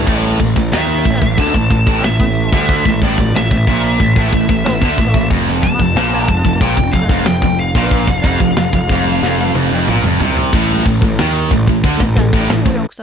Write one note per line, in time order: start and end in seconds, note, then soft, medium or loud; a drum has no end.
0.06 0.38 A1 loud
0.06 0.39 A2 loud
0.06 kick loud
0.06 crash loud
0.40 0.55 A1 medium
0.40 0.55 A2 medium
0.40 kick medium
0.56 0.72 A1 medium
0.56 0.72 A2 medium
0.56 kick medium
0.72 1.04 D#2 medium
0.72 1.04 D#3 loud
0.72 1.36 E5 loud
0.72 snare loud
0.72 open hi-hat medium
1.05 1.21 A1 medium
1.05 1.21 A2 medium
1.05 kick loud
1.22 1.37 A1 medium
1.22 1.37 A2 medium
1.22 kick medium
1.38 1.54 D2 medium
1.38 1.53 D3 loud
1.38 2.03 A5 loud
1.38 kick loud
1.38 open hi-hat medium
1.54 1.70 A1 medium
1.54 1.70 A2 medium
1.54 kick loud
1.70 1.86 A1 medium
1.70 1.87 A2 medium
1.70 kick medium
1.87 2.02 A1 medium
1.87 2.03 A2 medium
1.87 kick loud
2.03 2.19 A1 medium
2.03 2.19 A2 medium
2.03 2.99 E5 medium
2.03 snare loud
2.03 open hi-hat medium
2.20 2.50 A1 medium
2.20 2.46 A2 medium
2.20 kick medium
2.52 2.83 D2 loud
2.52 2.85 D3 loud
2.52 kick loud
2.52 snare soft
2.69 kick loud
2.69 open hi-hat medium
2.85 3.01 A1 medium
2.85 3.02 A2 medium
2.85 kick medium
2.85 snare soft
3.02 3.17 A1 medium
3.02 3.18 A2 loud
3.02 3.34 D5 medium
3.02 kick loud
3.18 3.33 A1 medium
3.18 3.34 A2 medium
3.18 kick medium
3.34 3.49 A1 medium
3.34 3.51 A2 medium
3.34 5.27 E5 loud
3.34 snare loud
3.34 open hi-hat medium
3.51 3.66 A1 medium
3.51 3.67 A2 medium
3.51 kick medium
3.67 3.98 A#1 loud
3.67 3.99 A#2 loud
3.67 kick loud
4.00 4.15 A1 medium
4.00 4.16 A2 medium
4.00 kick medium
4.00 open hi-hat medium
4.16 4.31 A1 medium
4.16 4.32 A2 loud
4.16 kick loud
4.33 4.48 A1 medium
4.33 4.48 A2 medium
4.33 kick medium
4.49 4.64 A1 medium
4.49 4.64 A2 medium
4.49 kick loud
4.65 4.81 A1 medium
4.65 4.81 A2 medium
4.65 snare loud
4.65 open hi-hat medium
4.81 4.97 D2 loud
4.81 4.97 D3 loud
4.81 kick loud
4.98 5.13 A1 medium
4.98 5.13 A2 medium
4.98 kick loud
5.14 5.30 A1 medium
5.14 5.31 A2 medium
5.14 kick loud
5.30 5.61 F1 loud
5.30 5.62 F2 loud
5.30 kick loud
5.30 open hi-hat medium
5.48 snare soft
5.63 5.79 F1 medium
5.63 5.78 F2 medium
5.63 6.59 A5 loud
5.63 kick medium
5.79 5.95 F1 medium
5.79 5.96 F2 medium
5.79 kick medium
5.96 6.26 A#1 loud
5.96 6.28 A#2 loud
5.96 snare loud
5.96 open hi-hat medium
6.28 6.44 F1 medium
6.28 6.43 F2 medium
6.28 kick medium
6.45 6.60 F1 medium
6.45 6.61 F2 medium
6.45 kick medium
6.61 6.76 A#1 loud
6.61 6.77 A#2 loud
6.61 6.93 G5 loud
6.61 kick loud
6.61 open hi-hat medium
6.77 6.93 F1 medium
6.77 6.92 F2 medium
6.77 kick medium
6.93 7.09 F1 medium
6.93 7.08 F2 medium
6.93 7.25 F5 loud
6.93 kick loud
7.09 7.25 F1 medium
7.09 7.25 F2 loud
7.09 kick loud
7.25 7.42 F1 medium
7.25 7.42 F2 medium
7.25 7.59 G5 loud
7.25 snare loud
7.25 open hi-hat medium
7.42 7.73 F1 medium
7.42 7.69 F2 medium
7.42 kick loud
7.59 9.52 F5 loud
7.75 8.06 A#1 loud
7.75 8.07 A#2 loud
7.75 kick loud
7.75 snare soft
7.91 kick loud
7.91 open hi-hat medium
8.07 8.23 F1 medium
8.07 8.24 F2 medium
8.07 kick loud
8.07 snare soft
8.24 8.40 F1 loud
8.24 8.41 F2 loud
8.24 kick loud
8.40 8.56 F1 medium
8.40 8.57 F2 medium
8.40 kick medium
8.56 8.73 F1 medium
8.56 8.74 F2 medium
8.56 snare loud
8.56 open hi-hat medium
8.73 8.89 F1 medium
8.73 8.90 F2 medium
8.73 kick medium
8.89 9.20 F1 medium
8.89 9.22 F2 loud
8.89 kick loud
9.22 9.53 F1 medium
9.22 9.55 F2 loud
9.22 snare medium
9.54 9.70 F1 loud
9.54 9.71 F2 loud
9.54 high tom medium
9.71 9.87 F1 medium
9.71 9.88 F2 loud
9.88 10.04 A#1 medium
9.88 10.04 A#2 loud
9.88 mid tom loud
10.04 10.20 F1 loud
10.04 10.21 F2 loud
10.04 mid tom medium
10.20 10.52 C2 loud
10.20 10.54 C3 loud
10.20 floor tom loud
10.37 floor tom loud
10.53 10.84 A1 loud
10.53 10.86 A2 loud
10.53 kick loud
10.53 crash loud
10.86 11.01 A1 medium
10.86 11.02 A2 medium
10.86 kick medium
11.02 11.18 A1 medium
11.02 11.19 A2 medium
11.02 kick medium
11.18 11.50 D#2 loud
11.18 11.51 D#3 loud
11.18 snare loud
11.18 open hi-hat medium
11.51 11.67 A1 medium
11.51 11.68 A2 medium
11.51 kick medium
11.67 11.83 A1 medium
11.67 11.84 A2 medium
11.67 kick medium
11.84 12.00 D2 medium
11.84 12.00 D3 loud
11.84 kick loud
11.84 open hi-hat medium
12.00 12.16 A1 medium
12.00 12.17 A2 medium
12.00 kick medium
12.17 12.32 A1 medium
12.17 12.33 A2 medium
12.17 kick medium
12.33 12.49 A1 medium
12.33 12.48 A2 loud
12.33 kick loud
12.49 12.65 A1 medium
12.49 12.64 A2 medium
12.49 snare loud
12.49 open hi-hat medium
12.65 12.88 A1 medium
12.65 12.88 A2 medium
12.65 kick medium